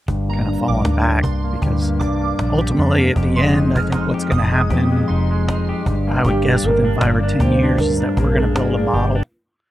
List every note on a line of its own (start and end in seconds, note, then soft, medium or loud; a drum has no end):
0.08 0.56 G1 medium
0.08 1.61 G2 medium
0.08 1.07 G4 medium
0.08 cajon bass medium
0.29 0.66 A#3 medium
0.29 0.46 A#5 medium
0.46 0.84 D4 medium
0.46 cajon slap soft
0.68 0.82 A#1 medium
0.68 1.43 A#3 medium
0.68 0.84 D6 medium
0.85 1.24 D2 medium
0.85 1.22 D4 medium
0.85 cajon slap medium
1.07 1.62 G4 medium
1.23 1.54 C2 medium
1.23 2.00 D4 medium
1.23 1.60 C6 medium
1.23 cajon bass medium
1.23 cajon slap soft
1.44 1.81 A#3 soft
1.62 2.01 D2 medium
1.62 3.16 G2 medium
1.62 2.60 G4 medium
1.62 cajon bass medium
1.62 cajon slap soft
1.82 2.20 A#3 medium
2.00 2.32 C2 medium
2.00 2.38 D4 medium
2.00 2.56 D6 medium
2.00 cajon bass medium
2.21 2.98 A#3 medium
2.39 2.70 A#1 medium
2.39 2.77 D4 medium
2.39 cajon slap medium
2.61 3.17 G4 medium
2.77 3.09 F2 medium
2.77 3.25 D4 soft
2.77 cajon slap soft
2.99 3.25 A#3 medium
3.16 4.10 F1 medium
3.16 4.68 F2 medium
3.16 4.14 G4 medium
3.16 cajon bass medium
3.36 3.74 G#3 medium
3.36 3.53 C6 medium
3.54 3.92 D#4 medium
3.54 cajon slap soft
3.75 4.51 G#3 medium
3.75 3.92 F6 medium
3.75 cajon bass medium
3.92 4.30 D#4 medium
3.92 cajon slap medium
4.14 4.70 G4 medium
4.31 4.72 F1 medium
4.31 5.08 D#4 medium
4.31 4.68 D#6 medium
4.31 cajon bass medium
4.31 cajon slap soft
4.52 4.90 G#3 medium
4.70 5.85 F2 medium
4.70 5.01 F2 medium
4.70 5.69 G4 medium
4.70 cajon bass medium
4.70 cajon slap soft
4.91 5.30 G#3 soft
5.08 5.71 F1 medium
5.08 5.47 D#4 medium
5.08 5.64 C6 medium
5.08 cajon slap soft
5.31 5.95 G#3 medium
5.48 5.94 D#4 medium
5.48 cajon slap medium
5.69 6.25 G4 medium
5.86 6.17 G1 medium
5.86 6.24 G2 medium
5.86 cajon bass medium
6.07 6.64 A#3 medium
6.25 6.55 G1 medium
6.25 7.78 G2 medium
6.25 7.40 G4 medium
6.25 6.67 G4 loud
6.25 cajon bass medium
6.47 6.83 D4 medium
6.62 6.94 G1 medium
6.62 7.00 A#3 medium
6.62 7.04 A#4 loud
6.62 cajon slap soft
6.85 7.22 D4 medium
7.01 7.32 G1 medium
7.01 8.16 A#3 medium
7.01 7.43 D5 loud
7.01 cajon slap medium
7.23 7.61 D4 medium
7.40 8.01 D2 medium
7.40 8.94 G4 medium
7.40 7.79 C5 medium
7.40 cajon bass medium
7.40 cajon slap soft
7.62 7.99 D4 medium
7.78 9.23 G2 medium
7.78 8.41 A#4 medium
7.78 cajon bass medium
7.78 cajon slap soft
8.00 8.38 D4 medium
8.17 8.55 A#1 medium
8.17 8.55 A#3 medium
8.17 cajon bass medium
8.39 8.76 D4 medium
8.39 8.96 G#4 medium
8.55 8.86 G1 medium
8.55 9.23 A#3 medium
8.55 cajon slap loud
8.77 9.14 D4 medium
8.93 9.23 G1 medium
8.93 9.23 G4 medium
8.93 9.23 G4 loud
8.93 cajon slap soft
9.16 9.23 D4 medium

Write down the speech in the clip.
kind of falling back because ultimately, at the end, I think what's going to happen, I would guess within five or ten years, is that we're going to build a model